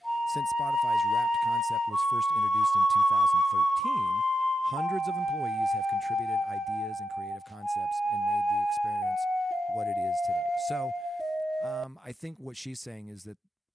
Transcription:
flute
0.05 A#5
1.92 C#6
3.83 C6
4.78 G5
7.62 G#5
9.02 F#5
9.52 F5
11.21 D#5

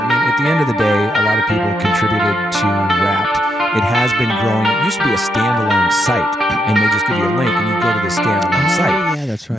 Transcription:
clean electric guitar
Already playing: G3 D4 G4
0.10 A#4
0.45 D4
0.80 G4
1.15 A#4
1.50 F3
1.85 A4
2.19 F4
2.55 D4
2.90 A4
3.25 D4
3.60 F4
3.95 A4
4.30 G3
4.65 A#4
5.00 G4
5.35 D4
5.70 A#4
6.06 D4
6.40 G4
6.76 A#4
7.11 F3
7.47 A4
7.82 F4
8.17 D4
8.52 A4
8.88 D4

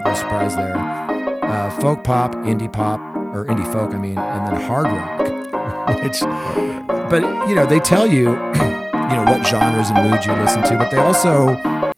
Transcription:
honky-tonk piano
0.05 G#1 G#2 D#5
0.40 G#3 C4 D#4 F5
0.57 F5
0.75 D#2 D#3
1.08 G#3 C4 D#4 D#5
1.27 C#5
1.42 D#2 D#3 D#5
1.77 G3 A#3 D#4
2.11 A#1 A#2
2.46 G3 A#3 D#4
2.79 D#2 D#3
3.14 G3 A#3 D#4
3.48 A#1 A#2
3.83 G3 A#3 D#4
4.17 G#1 G#2 G#5
4.50 G#3 C4 D#4 F5
4.85 D#2 D#3 D#5
5.19 G#3 C4 D#4 C#5
5.53 G#1 G#2 C5
5.87 G#3 C4 D#4 D#5
6.21 D#2 D#3 C5
6.55 G#3 C4 D#4 G#4
6.89 A#1 A#2 C#5
7.23 G3 A#3 D#4 A#4
7.41 C5
7.57 D#2 D#3 C#5
7.74 C5
7.92 G3 A#3 D#4 C#5
8.25 A#1 A#2
8.60 G3 A#3 D#4 D#5
8.93 D#2 D#3
9.10 F5
9.27 G3 A#3 D#4 G5
9.45 D#5
9.61 D#2 D#3 G5
9.79 G#5
9.96 G3 C#4 D#4 G5
10.12 D#5
10.29 A#1 A#2
10.47 G5
10.63 G3 C#4 D#4 F5
10.80 D#5
10.97 G#1 G#2 C5
11.14 F5
11.31 G#3 C4 D#4
11.48 D#5
11.64 D#2 D#3
11.82 C#5

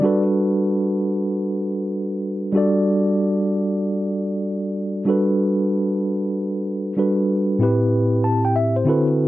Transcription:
tine electric piano
Already playing: D5
0.01 G3 D4 F#4 A4
0.06 B4
2.52 G3 D4 F#4 A4
2.57 D5
5.05 G3 D4 F#4 A4
5.10 B4
6.97 G3 D4 F#4 A4 B4
7.59 A2 C4 E4 G4
7.63 B4
8.24 A5
8.45 G5
8.56 E5
8.76 C5
8.85 D3 C4 E4 F#4 A4
8.90 B4

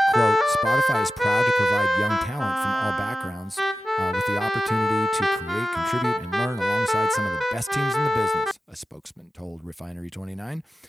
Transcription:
oboe
Already playing: G5
0.14 A4
0.41 D5
0.65 C5
0.94 A4
1.21 B4
1.78 C5
2.09 E4
2.40 C4
3.58 G4
3.87 A4
4.13 B4
4.40 G4
4.68 A4
5.22 G4
5.48 F4
5.75 E4
6.04 A4
6.32 G4
6.60 B4
6.88 A4
7.14 C5
7.40 B4
7.69 G4
7.94 A4
8.46 G4

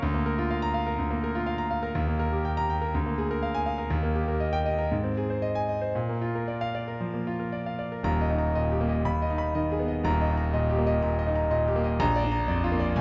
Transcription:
grand piano
0.02 D2
0.14 A#3
0.26 A#4
0.38 F4
0.51 F5
0.62 A#5
0.74 F5
0.87 A#4
0.99 D2
1.11 A#3
1.24 A#4
1.35 F4
1.47 F5
1.58 A#5
1.71 F5
1.83 A#4
1.95 D#2
2.07 A#3
2.19 A#4
2.32 G4
2.45 G5
2.57 A#5
2.70 G5
2.81 A#4
2.94 D2
3.06 A#3
3.18 G#4
3.31 A#4
3.43 F5
3.54 G#5
3.66 F5
3.78 A#4
3.90 D#2
4.03 A#3
4.16 G4
4.28 A#4
4.40 D#5
4.53 G5
4.66 D#5
4.78 A#4
4.91 G#2
5.04 C4
5.17 G#4
5.30 C5
5.42 D#5
5.55 G#5
5.69 D#5
5.81 C5
5.95 A#2
6.09 A#3
6.21 F4
6.35 A#4
6.48 D5
6.61 F5
6.75 D5
6.88 A#4
7.00 F3
7.14 A#3
7.27 F4
7.40 A#4
7.52 D5
7.66 F5
7.79 D5
7.92 A#4
8.03 D#1 D#2 A#5
8.21 D#5
8.30 D#4
8.38 A#5
8.55 A#2 D#5
8.72 G4
8.81 A#3
8.89 D#5
9.05 D#2 B5
9.22 D#5
9.30 D#4
9.38 B5
9.55 D#3 D#5
9.72 G#4
9.80 B3
9.88 D#5
10.04 D#1 D#2 A#5
10.21 D#5
10.30 D#4
10.37 A#5
10.54 A#2 D#5
10.70 G4
10.78 A#3
10.87 D#5
11.02 A#2 A#5
11.19 D#5
11.27 D#4
11.35 A#5
11.51 A#2 D#5
11.68 G4
11.76 A#3
11.84 D#5
12.00 A#1 A#5
12.16 D5
12.24 D4
12.32 A#5
12.48 F2 D5
12.64 F4
12.72 A#3
12.80 D5
12.96 C2 G#5

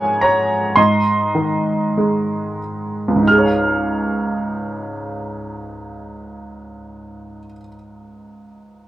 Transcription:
upright piano
Already playing: G#2 F3 G#3 A#4 C#5 F#5 G#5
0.21 C#5 A#5
0.76 G#2 D#5 C6
1.35 D#3
1.98 G#3
3.08 C#2
3.16 G#2
3.23 D#4
3.27 G#4 F6
3.38 C#5
3.45 F5

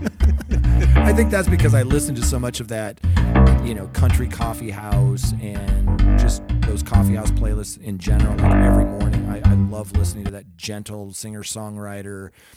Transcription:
upright bass
0.20 D2
0.51 A#1
0.64 A#1
0.83 C2
0.96 D2
1.47 F2
1.59 A2
1.90 D3
2.22 D2
3.04 F2
3.16 A#1
3.35 C2
3.46 D2
3.97 F2
4.09 D2
4.41 D3
4.92 C3
5.23 A2
5.55 F2
5.68 G1
5.86 F1
5.99 G1
6.49 A#1
6.62 D2
6.94 G2
7.25 G1
8.07 A#1
8.19 G1
8.38 F1
8.50 G1
9.00 A#1
9.13 G1
9.44 G2
9.94 F2
10.26 D2

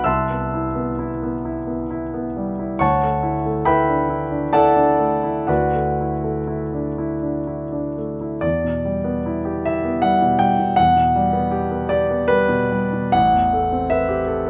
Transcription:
grand piano
0.04 C2 E5 A5 C6 E6
0.30 B3
0.54 E4
0.75 B3
0.99 E4
1.23 B3
1.45 E4
1.67 B3
1.90 E4
2.14 B3
2.37 G3
2.59 E4
2.79 D2 C#5 F#5 A5 C#6
3.03 A3
3.23 E4
3.46 A3
3.65 E4 B4 E5 G5 B5
3.89 D4
4.09 E4
4.31 D4
4.53 E4 A4 D5 F#5 A5
4.76 D4
4.99 A3
5.23 E4
5.47 D2 F#4 B4 D5 F#5
5.74 A3
6.00 E4
6.23 A3
6.47 E4
6.74 D4
6.98 E4
7.22 D4
7.47 E4
7.72 D4
7.98 A3
8.21 E4
8.41 E2 D5
8.64 B2
8.85 G3
9.04 B3
9.26 E4
9.45 G4
9.66 E4 E5
9.84 B3
10.02 G3 F#5
10.22 B2
10.39 G3 G5
10.59 B2
10.76 E2 F#5
10.96 B2
11.16 G3
11.33 B3
11.51 G4
11.71 B3
11.89 G4 D5
12.10 B3
12.28 G3 B4
12.49 B2
12.72 G3
12.93 B2
13.12 A1 F#5
13.32 E2
13.53 A3
13.72 C4
13.90 B4 E5
14.09 G4
14.27 A4
14.46 B4

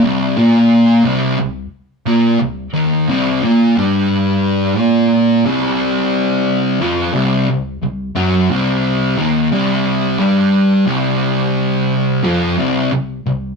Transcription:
distorted electric guitar
0.03 C2 C3
0.37 A#2 A#3
1.05 C2 C3
1.38 C2
2.06 A#2 A#3
2.40 C2
2.74 D#2 D#3
3.08 C2 C3
3.42 A#2 A#3
3.77 G2 G3
4.78 A#2 A#3
5.46 C2 C3
6.81 F2 F3
7.14 C2 C3
7.50 C2
7.82 C2
8.15 F#2 F#3
8.50 C2 C3
9.18 D#2 D#3
9.51 C2 C3
10.19 G2 G3
10.87 C2 C3
12.23 F2 F3
12.58 C2 C3
12.92 C2
13.26 C2

